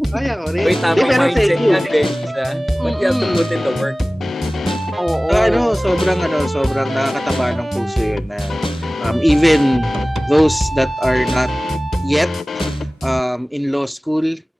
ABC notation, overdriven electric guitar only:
X:1
M:4/4
L:1/16
Q:"Swing" 1/4=91
K:Am
V:1 name="Overdriven electric guitar"
z3 [D,F,CE] z [D,F,CE] z3 [D,F,CE] z [D,F,CE] z4 | z3 [^D,A,^B,^F] z [D,A,B,F] z3 [D,A,B,F] z [D,A,B,F] z4 | z3 [A,CGB] z [A,CGB] z3 [A,CGB] z [A,CGB] z4 | z3 [A,CGB] z [A,CGB] z3 [A,CGB] z [A,CGB] z4 |
z3 [F,_EAc] z [F,EAc] z3 [F,EAc] z [F,EAc] z4 |]